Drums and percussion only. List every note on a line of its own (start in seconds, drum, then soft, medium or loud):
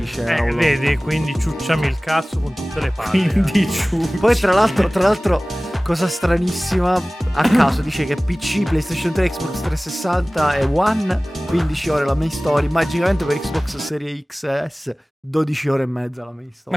0.02 closed hi-hat soft
0.02 low conga medium
0.02 cabasa soft
0.13 open hi-hat loud
0.13 ride medium
0.13 tambourine medium
0.13 cabasa medium
0.26 closed hi-hat soft
0.26 tambourine soft
0.26 cabasa soft
0.37 kick loud
0.37 closed hi-hat medium
0.37 ride medium
0.37 tambourine soft
0.37 cabasa soft
0.51 closed hi-hat soft
0.51 high conga medium
0.51 cabasa soft
0.62 open hi-hat loud
0.62 ride medium
0.62 tambourine loud
0.62 cabasa medium
0.76 closed hi-hat soft
0.76 tambourine soft
0.76 cabasa soft
0.86 kick loud
0.86 clap loud
0.86 closed hi-hat medium
0.86 ride medium
0.86 tambourine medium
0.86 cabasa soft
1.00 closed hi-hat soft
1.00 cabasa soft
1.11 open hi-hat loud
1.11 ride medium
1.11 tambourine medium
1.11 high conga medium
1.11 cabasa medium
1.24 closed hi-hat soft
1.24 tambourine soft
1.24 cabasa soft
1.35 kick loud
1.35 closed hi-hat medium
1.35 ride medium
1.35 tambourine medium
1.35 cabasa soft
1.49 closed hi-hat soft
1.49 tambourine soft
1.49 cabasa soft
1.59 open hi-hat loud
1.59 ride medium
1.59 tambourine medium
1.59 cabasa medium
1.73 closed hi-hat soft
1.73 tambourine soft
1.73 high conga medium
1.73 cabasa soft
1.84 kick loud
1.84 clap loud
1.84 closed hi-hat medium
1.84 ride medium
1.84 tambourine medium
1.84 cabasa soft
1.98 closed hi-hat soft
1.98 cabasa soft
2.08 open hi-hat loud
2.08 ride medium
2.08 tambourine loud
2.08 cabasa medium
2.22 closed hi-hat soft
2.22 tambourine soft
2.22 cabasa soft
2.33 kick loud
2.33 closed hi-hat medium
2.33 ride medium
2.33 cabasa soft
2.46 closed hi-hat soft
2.46 high conga loud
2.46 cabasa soft
2.57 open hi-hat loud
2.57 ride medium
2.57 tambourine medium
2.57 cabasa medium
2.71 closed hi-hat soft
2.71 tambourine soft
2.71 cabasa soft
2.81 kick loud
2.81 clap loud
2.81 closed hi-hat medium
2.81 ride medium
2.81 tambourine medium
2.81 cabasa soft
2.96 closed hi-hat soft
2.96 cabasa soft
3.05 open hi-hat loud
3.05 ride medium
3.05 tambourine medium
3.05 high conga medium
3.05 cabasa medium
3.20 closed hi-hat soft
3.20 tambourine soft
3.20 cabasa soft
3.30 kick loud
3.30 closed hi-hat medium
3.30 ride medium
3.30 tambourine medium
3.30 cabasa soft
3.44 closed hi-hat soft
3.44 tambourine soft
3.44 cabasa soft
3.55 open hi-hat loud
3.55 ride medium
3.55 tambourine loud
3.55 cabasa medium
3.68 closed hi-hat soft
3.68 tambourine soft
3.68 high conga loud
3.68 cabasa soft
3.79 kick loud
3.79 clap loud
3.79 closed hi-hat medium
3.79 ride medium
3.79 tambourine medium
3.79 cabasa soft
3.93 closed hi-hat soft
3.93 low conga loud
3.93 cabasa soft
4.04 open hi-hat loud
4.04 ride medium
4.04 tambourine medium
4.04 cabasa medium
4.17 closed hi-hat soft
4.17 tambourine soft
4.17 cabasa soft
4.28 kick loud
4.28 closed hi-hat medium
4.28 ride medium
4.28 tambourine soft
4.28 cabasa soft
4.42 closed hi-hat soft
4.42 tambourine soft
4.42 high conga loud
4.42 cabasa soft
4.52 open hi-hat loud
4.52 ride medium
4.52 tambourine medium
4.52 cabasa medium
4.66 closed hi-hat soft
4.66 tambourine soft
4.66 cabasa soft
4.76 kick loud
4.76 clap loud
4.76 closed hi-hat medium
4.76 ride medium
4.76 tambourine medium
4.76 cabasa soft
4.91 closed hi-hat soft
4.91 cabasa soft
5.01 open hi-hat loud
5.01 ride medium
5.01 tambourine loud
5.01 high conga medium
5.01 cabasa medium
5.15 closed hi-hat soft
5.15 tambourine soft
5.15 cabasa soft
5.25 kick loud
5.25 closed hi-hat medium
5.25 ride medium
5.25 tambourine medium
5.25 cabasa soft
5.39 closed hi-hat soft
5.39 tambourine soft
5.39 cabasa soft
5.50 open hi-hat loud
5.50 ride medium
5.50 tambourine loud
5.50 cabasa medium
5.64 closed hi-hat soft
5.64 tambourine soft
5.64 high conga medium
5.64 cabasa soft
5.73 kick loud
5.73 clap loud
5.73 closed hi-hat medium
5.73 ride medium
5.73 tambourine medium
5.73 cabasa soft
5.88 closed hi-hat soft
5.88 cabasa soft
5.99 open hi-hat loud
5.99 ride medium
5.99 tambourine medium
5.99 cabasa medium
6.12 closed hi-hat soft
6.12 tambourine soft
6.12 cabasa soft
6.23 kick loud
6.23 closed hi-hat medium
6.23 ride medium
6.23 tambourine soft
6.23 cabasa soft
6.37 closed hi-hat soft
6.37 high conga loud
6.37 cabasa soft
6.47 open hi-hat loud
6.47 ride medium
6.47 tambourine medium
6.47 cabasa medium
6.61 closed hi-hat soft
6.61 tambourine soft
6.61 cabasa soft
6.72 kick loud
6.72 clap loud
6.72 closed hi-hat medium
6.72 ride medium
6.72 tambourine medium
6.72 cabasa soft
6.86 closed hi-hat soft
6.86 cabasa soft
6.96 open hi-hat loud
6.96 ride medium
6.96 tambourine loud
6.96 high conga medium
6.96 cabasa medium
7.10 closed hi-hat soft
7.10 tambourine soft
7.10 cabasa soft
7.20 kick loud
7.20 closed hi-hat medium
7.20 ride medium
7.20 tambourine medium
7.20 cabasa soft
7.34 closed hi-hat soft
7.34 tambourine soft
7.34 cabasa soft
7.45 open hi-hat loud
7.45 ride medium
7.45 tambourine medium
7.45 cabasa medium
7.58 closed hi-hat soft
7.58 tambourine soft
7.58 high conga medium
7.58 cabasa soft
7.69 kick loud
7.69 clap loud
7.69 closed hi-hat medium
7.69 ride medium
7.69 tambourine soft
7.69 cabasa soft
7.83 closed hi-hat soft
7.83 low conga medium
7.83 cabasa soft
7.94 open hi-hat medium
7.94 ride medium
7.94 tambourine medium
7.94 cabasa medium
8.07 closed hi-hat soft
8.07 tambourine soft
8.07 cabasa soft
8.18 kick loud
8.18 closed hi-hat medium
8.18 ride medium
8.18 tambourine soft
8.18 cabasa soft
8.32 closed hi-hat soft
8.32 high conga medium
8.32 cabasa soft
8.42 open hi-hat loud
8.42 ride medium
8.42 tambourine loud
8.42 cabasa medium
8.56 closed hi-hat soft
8.56 tambourine soft
8.56 cabasa soft
8.67 kick loud
8.67 clap loud
8.67 closed hi-hat medium
8.67 ride medium
8.67 tambourine soft
8.67 cabasa soft
8.81 closed hi-hat soft
8.81 cabasa soft
8.91 open hi-hat medium
8.91 ride medium
8.91 tambourine medium
8.91 high conga medium
8.91 cabasa medium
9.05 closed hi-hat soft
9.05 tambourine soft
9.05 cabasa soft
9.15 kick loud
9.15 closed hi-hat medium
9.15 ride medium
9.15 tambourine medium
9.15 cabasa soft
9.29 closed hi-hat soft
9.29 tambourine soft
9.29 cabasa soft
9.39 open hi-hat loud
9.39 ride medium
9.39 tambourine medium
9.39 cabasa medium
9.54 closed hi-hat soft
9.54 tambourine soft
9.54 high conga loud
9.54 cabasa soft
9.64 kick loud
9.64 clap loud
9.64 closed hi-hat medium
9.64 ride medium
9.64 tambourine medium
9.64 cabasa soft
9.78 closed hi-hat soft
9.78 cabasa soft
9.89 open hi-hat medium
9.89 ride medium
9.89 tambourine medium
9.89 cabasa medium
10.02 closed hi-hat soft
10.02 tambourine soft
10.02 cabasa soft
10.13 kick loud
10.13 closed hi-hat medium
10.13 ride medium
10.13 tambourine soft
10.13 cabasa soft
10.27 closed hi-hat soft
10.27 high conga medium
10.27 cabasa soft
10.37 open hi-hat loud
10.37 ride medium
10.37 tambourine loud
10.37 cabasa medium
10.51 closed hi-hat soft
10.51 tambourine soft
10.51 cabasa soft
10.62 kick loud
10.62 clap loud
10.62 closed hi-hat medium
10.62 ride medium
10.62 tambourine medium
10.62 cabasa medium
10.76 closed hi-hat soft
10.76 cabasa soft
10.86 open hi-hat medium
10.86 ride medium
10.86 tambourine loud
10.86 high conga medium
10.86 cabasa medium
10.99 closed hi-hat soft
10.99 tambourine soft
10.99 cabasa soft
11.10 kick loud
11.10 closed hi-hat medium
11.10 ride medium
11.10 tambourine medium
11.10 cabasa soft
11.24 closed hi-hat soft
11.24 tambourine soft
11.24 cabasa soft
11.35 open hi-hat loud
11.35 ride medium
11.35 tambourine medium
11.35 cabasa medium
11.48 closed hi-hat soft
11.48 tambourine soft
11.48 high conga medium
11.48 cabasa soft
11.59 kick loud
11.59 clap loud
11.59 closed hi-hat medium
11.59 ride medium
11.59 tambourine medium
11.59 cabasa soft
11.73 closed hi-hat soft
11.73 low conga medium
11.73 cabasa soft
11.83 open hi-hat medium
11.83 ride medium
11.83 tambourine medium
11.83 cabasa medium
11.96 closed hi-hat soft
11.96 tambourine soft
11.96 cabasa soft
12.08 kick loud
12.08 closed hi-hat medium
12.08 ride medium
12.08 tambourine medium
12.08 cabasa soft
12.22 closed hi-hat soft
12.22 tambourine soft
12.22 high conga medium
12.22 cabasa soft
12.32 open hi-hat loud
12.32 ride medium
12.32 tambourine loud
12.32 cabasa medium
12.46 closed hi-hat soft
12.46 tambourine soft
12.46 cabasa soft
12.57 kick loud
12.57 clap loud
12.57 closed hi-hat medium
12.57 ride medium
12.57 tambourine medium
12.57 cabasa soft
12.71 closed hi-hat soft
12.71 tambourine soft
12.71 cabasa soft
12.81 clap medium
12.81 open hi-hat medium
12.81 ride medium
12.81 tambourine loud
12.81 high conga medium
12.81 cabasa medium
12.95 closed hi-hat soft
12.95 tambourine soft
12.95 cabasa soft
13.05 kick loud
13.05 snare medium
13.05 closed hi-hat medium
13.05 ride medium
13.05 tambourine medium
13.05 cabasa soft
13.19 snare medium
13.19 closed hi-hat soft
13.19 tambourine soft
13.19 low conga medium
13.19 cabasa soft
13.30 open hi-hat loud
13.30 ride medium
13.30 tambourine loud
13.30 cabasa medium
13.44 snare medium
13.44 closed hi-hat soft
13.44 tambourine soft
13.44 high conga medium
13.44 cabasa soft
13.54 kick loud
13.54 snare medium
13.54 clap loud
13.54 closed hi-hat medium
13.54 ride medium
13.54 tambourine medium
13.54 cabasa soft
13.68 snare medium
13.68 closed hi-hat soft
13.68 tambourine soft
13.68 cabasa soft
13.79 snare loud
13.79 open hi-hat medium
13.79 ride medium
13.79 tambourine medium
13.79 cabasa medium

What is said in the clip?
dice Eh, vedi, quindi ciucciami il cazzo con tutte le palle. Quindi. Poi tra l'altro, tra l'altro, cosa stranissima, a caso dice che PC, PlayStation 3, Xbox 360 e One, 15 ore la main story, magicamente per Xbox Series X e S, 12 ore e mezza la main story.